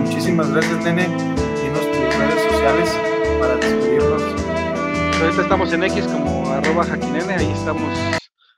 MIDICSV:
0, 0, Header, 1, 6, 480
1, 0, Start_track
1, 0, Tempo, 751503
1, 878, Time_signature, 4, 2, 24, 8
1, 5227, End_track
2, 0, Start_track
2, 0, Title_t, "Cello"
2, 0, Program_c, 0, 42
2, 0, Note_on_c, 0, 59, 83
2, 162, Note_on_c, 0, 57, 92
2, 172, Note_off_c, 0, 59, 0
2, 638, Note_on_c, 0, 60, 83
2, 647, Note_off_c, 0, 57, 0
2, 872, Note_off_c, 0, 60, 0
2, 876, Note_on_c, 0, 64, 105
2, 2319, Note_on_c, 0, 60, 85
2, 2329, Note_off_c, 0, 64, 0
2, 2556, Note_on_c, 0, 62, 88
2, 2565, Note_off_c, 0, 60, 0
2, 2793, Note_on_c, 0, 64, 92
2, 2803, Note_off_c, 0, 62, 0
2, 3030, Note_off_c, 0, 64, 0
2, 3034, Note_on_c, 0, 62, 99
2, 3515, Note_on_c, 0, 60, 83
2, 3525, Note_off_c, 0, 62, 0
2, 3752, Note_off_c, 0, 60, 0
2, 3755, Note_on_c, 0, 59, 80
2, 3995, Note_on_c, 0, 57, 90
2, 4005, Note_off_c, 0, 59, 0
2, 4476, Note_off_c, 0, 57, 0
2, 4486, Note_on_c, 0, 59, 81
2, 4592, Note_off_c, 0, 59, 0
2, 4734, Note_on_c, 0, 64, 95
2, 5227, Note_off_c, 0, 64, 0
2, 5227, End_track
3, 0, Start_track
3, 0, Title_t, "Clean electric guitar"
3, 0, Program_c, 1, 27
3, 0, Note_on_c, 1, 52, 60
3, 0, Note_on_c, 1, 57, 52
3, 160, Note_on_c, 1, 60, 59
3, 398, Note_off_c, 1, 52, 0
3, 401, Note_on_c, 1, 52, 54
3, 631, Note_off_c, 1, 60, 0
3, 639, Note_on_c, 1, 60, 58
3, 874, Note_off_c, 1, 52, 0
3, 876, Note_on_c, 1, 52, 69
3, 926, Note_off_c, 1, 60, 0
3, 1118, Note_off_c, 1, 57, 0
3, 1121, Note_on_c, 1, 57, 56
3, 1357, Note_off_c, 1, 52, 0
3, 1359, Note_on_c, 1, 52, 53
3, 1590, Note_off_c, 1, 57, 0
3, 1598, Note_on_c, 1, 57, 50
3, 1833, Note_off_c, 1, 52, 0
3, 1836, Note_on_c, 1, 52, 61
3, 2077, Note_on_c, 1, 62, 61
3, 2317, Note_off_c, 1, 52, 0
3, 2320, Note_on_c, 1, 52, 55
3, 2557, Note_off_c, 1, 52, 0
3, 2560, Note_on_c, 1, 55, 71
3, 2605, Note_off_c, 1, 62, 0
3, 2606, Note_off_c, 1, 57, 0
3, 2796, Note_off_c, 1, 55, 0
3, 2799, Note_on_c, 1, 55, 73
3, 3037, Note_on_c, 1, 64, 53
3, 3516, Note_off_c, 1, 64, 0
3, 3519, Note_on_c, 1, 64, 52
3, 3758, Note_on_c, 1, 59, 63
3, 3996, Note_on_c, 1, 66, 57
3, 4236, Note_off_c, 1, 59, 0
3, 4239, Note_on_c, 1, 59, 58
3, 4477, Note_off_c, 1, 66, 0
3, 4483, Note_on_c, 1, 66, 61
3, 4718, Note_off_c, 1, 55, 0
3, 4721, Note_on_c, 1, 52, 72
3, 4768, Note_off_c, 1, 66, 0
3, 4959, Note_off_c, 1, 59, 0
3, 4961, Note_on_c, 1, 59, 54
3, 5200, Note_off_c, 1, 52, 0
3, 5203, Note_on_c, 1, 52, 54
3, 5227, Note_off_c, 1, 52, 0
3, 5227, Note_off_c, 1, 59, 0
3, 5227, Note_off_c, 1, 64, 0
3, 5227, End_track
4, 0, Start_track
4, 0, Title_t, "Steel-string acoustic guitar"
4, 0, Program_c, 2, 25
4, 0, Note_on_c, 2, 45, 68
4, 0, Note_on_c, 2, 52, 65
4, 0, Note_on_c, 2, 57, 51
4, 0, Note_on_c, 2, 60, 52
4, 0, Note_on_c, 2, 64, 58
4, 394, Note_off_c, 2, 52, 0
4, 396, Note_on_c, 2, 52, 58
4, 632, Note_off_c, 2, 60, 0
4, 640, Note_on_c, 2, 60, 52
4, 869, Note_off_c, 2, 52, 0
4, 872, Note_on_c, 2, 50, 72
4, 926, Note_off_c, 2, 45, 0
4, 927, Note_off_c, 2, 60, 0
4, 957, Note_off_c, 2, 57, 0
4, 1117, Note_on_c, 2, 62, 55
4, 1136, Note_off_c, 2, 64, 0
4, 1363, Note_on_c, 2, 57, 61
4, 1599, Note_on_c, 2, 64, 61
4, 1828, Note_off_c, 2, 50, 0
4, 1836, Note_on_c, 2, 50, 69
4, 2306, Note_off_c, 2, 57, 0
4, 2314, Note_on_c, 2, 57, 63
4, 2553, Note_on_c, 2, 40, 69
4, 2604, Note_off_c, 2, 57, 0
4, 2605, Note_off_c, 2, 50, 0
4, 2605, Note_off_c, 2, 62, 0
4, 2779, Note_off_c, 2, 40, 0
4, 2787, Note_on_c, 2, 40, 72
4, 3034, Note_on_c, 2, 59, 56
4, 3278, Note_on_c, 2, 54, 65
4, 3297, Note_off_c, 2, 64, 0
4, 3515, Note_on_c, 2, 64, 58
4, 3747, Note_off_c, 2, 40, 0
4, 3755, Note_on_c, 2, 40, 74
4, 4230, Note_off_c, 2, 54, 0
4, 4237, Note_on_c, 2, 54, 64
4, 4475, Note_off_c, 2, 59, 0
4, 4477, Note_on_c, 2, 59, 55
4, 4716, Note_off_c, 2, 40, 0
4, 4727, Note_on_c, 2, 43, 70
4, 4765, Note_off_c, 2, 54, 0
4, 4960, Note_off_c, 2, 59, 0
4, 4963, Note_on_c, 2, 59, 57
4, 5202, Note_on_c, 2, 52, 65
4, 5227, Note_off_c, 2, 43, 0
4, 5227, Note_off_c, 2, 52, 0
4, 5227, Note_off_c, 2, 59, 0
4, 5227, Note_off_c, 2, 64, 0
4, 5227, End_track
5, 0, Start_track
5, 0, Title_t, "Upright bass"
5, 0, Program_c, 3, 32
5, 150, Note_on_c, 3, 33, 89
5, 547, Note_off_c, 3, 33, 0
5, 873, Note_on_c, 3, 38, 96
5, 1072, Note_off_c, 3, 38, 0
5, 1232, Note_on_c, 3, 38, 91
5, 1431, Note_off_c, 3, 38, 0
5, 1593, Note_on_c, 3, 38, 89
5, 1890, Note_off_c, 3, 38, 0
5, 2070, Note_on_c, 3, 38, 87
5, 2466, Note_off_c, 3, 38, 0
5, 2550, Note_on_c, 3, 40, 89
5, 2947, Note_off_c, 3, 40, 0
5, 3153, Note_on_c, 3, 40, 92
5, 3352, Note_off_c, 3, 40, 0
5, 3515, Note_on_c, 3, 40, 79
5, 3811, Note_off_c, 3, 40, 0
5, 3988, Note_on_c, 3, 40, 89
5, 4386, Note_off_c, 3, 40, 0
5, 4714, Note_on_c, 3, 31, 90
5, 4912, Note_off_c, 3, 31, 0
5, 5077, Note_on_c, 3, 31, 84
5, 5227, Note_off_c, 3, 31, 0
5, 5227, End_track
6, 0, Start_track
6, 0, Title_t, "Drums"
6, 36, Note_on_c, 9, 82, 46
6, 37, Note_off_c, 9, 82, 0
6, 37, Note_on_c, 9, 82, 40
6, 101, Note_off_c, 9, 82, 0
6, 156, Note_on_c, 9, 82, 39
6, 220, Note_off_c, 9, 82, 0
6, 272, Note_on_c, 9, 82, 43
6, 284, Note_off_c, 9, 82, 0
6, 284, Note_on_c, 9, 82, 38
6, 348, Note_off_c, 9, 82, 0
6, 393, Note_on_c, 9, 82, 62
6, 396, Note_off_c, 9, 82, 0
6, 396, Note_on_c, 9, 82, 62
6, 397, Note_on_c, 9, 26, 101
6, 460, Note_off_c, 9, 82, 0
6, 461, Note_off_c, 9, 26, 0
6, 515, Note_on_c, 9, 82, 43
6, 516, Note_off_c, 9, 82, 0
6, 516, Note_on_c, 9, 82, 44
6, 580, Note_off_c, 9, 82, 0
6, 636, Note_on_c, 9, 82, 45
6, 700, Note_off_c, 9, 82, 0
6, 755, Note_on_c, 9, 82, 48
6, 757, Note_off_c, 9, 82, 0
6, 757, Note_on_c, 9, 82, 49
6, 821, Note_off_c, 9, 82, 0
6, 872, Note_on_c, 9, 82, 56
6, 875, Note_off_c, 9, 82, 0
6, 875, Note_on_c, 9, 36, 94
6, 875, Note_on_c, 9, 82, 63
6, 939, Note_off_c, 9, 36, 0
6, 939, Note_off_c, 9, 82, 0
6, 994, Note_on_c, 9, 82, 48
6, 996, Note_off_c, 9, 82, 0
6, 996, Note_on_c, 9, 82, 46
6, 1060, Note_off_c, 9, 82, 0
6, 1114, Note_on_c, 9, 82, 47
6, 1119, Note_off_c, 9, 82, 0
6, 1119, Note_on_c, 9, 82, 43
6, 1183, Note_off_c, 9, 82, 0
6, 1233, Note_on_c, 9, 82, 49
6, 1237, Note_off_c, 9, 82, 0
6, 1237, Note_on_c, 9, 82, 47
6, 1301, Note_off_c, 9, 82, 0
6, 1349, Note_on_c, 9, 82, 60
6, 1350, Note_on_c, 9, 26, 88
6, 1352, Note_off_c, 9, 82, 0
6, 1352, Note_on_c, 9, 82, 68
6, 1414, Note_off_c, 9, 26, 0
6, 1415, Note_off_c, 9, 82, 0
6, 1465, Note_on_c, 9, 82, 48
6, 1471, Note_off_c, 9, 82, 0
6, 1471, Note_on_c, 9, 82, 55
6, 1535, Note_off_c, 9, 82, 0
6, 1589, Note_on_c, 9, 82, 51
6, 1653, Note_off_c, 9, 82, 0
6, 1709, Note_on_c, 9, 82, 50
6, 1710, Note_off_c, 9, 82, 0
6, 1710, Note_on_c, 9, 82, 44
6, 1774, Note_off_c, 9, 82, 0
6, 1827, Note_on_c, 9, 82, 67
6, 1833, Note_on_c, 9, 36, 74
6, 1891, Note_off_c, 9, 82, 0
6, 1897, Note_off_c, 9, 36, 0
6, 1945, Note_on_c, 9, 82, 46
6, 1953, Note_off_c, 9, 82, 0
6, 1953, Note_on_c, 9, 82, 39
6, 2017, Note_off_c, 9, 82, 0
6, 2070, Note_on_c, 9, 82, 46
6, 2072, Note_off_c, 9, 82, 0
6, 2072, Note_on_c, 9, 82, 39
6, 2136, Note_off_c, 9, 82, 0
6, 2187, Note_on_c, 9, 82, 45
6, 2197, Note_off_c, 9, 82, 0
6, 2197, Note_on_c, 9, 82, 40
6, 2261, Note_off_c, 9, 82, 0
6, 2309, Note_on_c, 9, 82, 63
6, 2312, Note_off_c, 9, 82, 0
6, 2312, Note_on_c, 9, 26, 103
6, 2312, Note_on_c, 9, 82, 59
6, 2376, Note_off_c, 9, 26, 0
6, 2376, Note_off_c, 9, 82, 0
6, 2430, Note_on_c, 9, 82, 44
6, 2432, Note_off_c, 9, 82, 0
6, 2432, Note_on_c, 9, 82, 46
6, 2496, Note_off_c, 9, 82, 0
6, 2554, Note_on_c, 9, 82, 48
6, 2555, Note_off_c, 9, 82, 0
6, 2555, Note_on_c, 9, 82, 44
6, 2619, Note_off_c, 9, 82, 0
6, 2671, Note_on_c, 9, 82, 46
6, 2735, Note_off_c, 9, 82, 0
6, 2792, Note_on_c, 9, 82, 54
6, 2793, Note_off_c, 9, 82, 0
6, 2793, Note_on_c, 9, 82, 65
6, 2794, Note_on_c, 9, 36, 103
6, 2856, Note_off_c, 9, 82, 0
6, 2858, Note_off_c, 9, 36, 0
6, 2912, Note_on_c, 9, 82, 45
6, 2915, Note_off_c, 9, 82, 0
6, 2915, Note_on_c, 9, 82, 44
6, 2979, Note_off_c, 9, 82, 0
6, 3036, Note_on_c, 9, 82, 40
6, 3100, Note_off_c, 9, 82, 0
6, 3156, Note_on_c, 9, 82, 49
6, 3158, Note_off_c, 9, 82, 0
6, 3158, Note_on_c, 9, 82, 47
6, 3222, Note_off_c, 9, 82, 0
6, 3274, Note_on_c, 9, 82, 61
6, 3275, Note_off_c, 9, 82, 0
6, 3275, Note_on_c, 9, 26, 93
6, 3275, Note_on_c, 9, 82, 65
6, 3339, Note_off_c, 9, 26, 0
6, 3339, Note_off_c, 9, 82, 0
6, 3389, Note_on_c, 9, 82, 51
6, 3400, Note_off_c, 9, 82, 0
6, 3400, Note_on_c, 9, 82, 56
6, 3464, Note_off_c, 9, 82, 0
6, 3518, Note_on_c, 9, 36, 79
6, 3582, Note_off_c, 9, 36, 0
6, 3635, Note_on_c, 9, 82, 46
6, 3638, Note_off_c, 9, 82, 0
6, 3638, Note_on_c, 9, 82, 50
6, 3702, Note_off_c, 9, 82, 0
6, 3757, Note_on_c, 9, 82, 69
6, 3761, Note_off_c, 9, 82, 0
6, 3761, Note_on_c, 9, 82, 60
6, 3825, Note_off_c, 9, 82, 0
6, 3879, Note_on_c, 9, 82, 47
6, 3880, Note_off_c, 9, 82, 0
6, 3880, Note_on_c, 9, 82, 41
6, 3944, Note_off_c, 9, 82, 0
6, 3999, Note_on_c, 9, 82, 40
6, 4063, Note_off_c, 9, 82, 0
6, 4117, Note_on_c, 9, 82, 47
6, 4122, Note_off_c, 9, 82, 0
6, 4122, Note_on_c, 9, 82, 41
6, 4186, Note_off_c, 9, 82, 0
6, 4235, Note_on_c, 9, 82, 64
6, 4240, Note_off_c, 9, 82, 0
6, 4240, Note_on_c, 9, 82, 63
6, 4243, Note_on_c, 9, 26, 101
6, 4304, Note_off_c, 9, 82, 0
6, 4307, Note_off_c, 9, 26, 0
6, 4356, Note_on_c, 9, 82, 48
6, 4357, Note_off_c, 9, 82, 0
6, 4357, Note_on_c, 9, 82, 46
6, 4421, Note_off_c, 9, 82, 0
6, 4478, Note_on_c, 9, 82, 41
6, 4482, Note_off_c, 9, 82, 0
6, 4482, Note_on_c, 9, 82, 46
6, 4546, Note_off_c, 9, 82, 0
6, 4597, Note_on_c, 9, 82, 50
6, 4661, Note_off_c, 9, 82, 0
6, 4712, Note_on_c, 9, 82, 65
6, 4717, Note_on_c, 9, 36, 95
6, 4718, Note_off_c, 9, 82, 0
6, 4718, Note_on_c, 9, 82, 52
6, 4781, Note_off_c, 9, 36, 0
6, 4782, Note_off_c, 9, 82, 0
6, 4837, Note_on_c, 9, 82, 44
6, 4840, Note_off_c, 9, 82, 0
6, 4840, Note_on_c, 9, 82, 45
6, 4904, Note_off_c, 9, 82, 0
6, 4966, Note_on_c, 9, 82, 44
6, 5030, Note_off_c, 9, 82, 0
6, 5076, Note_on_c, 9, 82, 51
6, 5088, Note_off_c, 9, 82, 0
6, 5088, Note_on_c, 9, 82, 44
6, 5152, Note_off_c, 9, 82, 0
6, 5192, Note_on_c, 9, 82, 62
6, 5193, Note_on_c, 9, 26, 85
6, 5203, Note_off_c, 9, 82, 0
6, 5203, Note_on_c, 9, 82, 63
6, 5227, Note_off_c, 9, 26, 0
6, 5227, Note_off_c, 9, 82, 0
6, 5227, End_track
0, 0, End_of_file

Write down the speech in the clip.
muchísimas gracias, nene. Dinos tus redes sociales para despedirnos. Pues ahorita estamos en X como arroba jaquinene, ahí estamos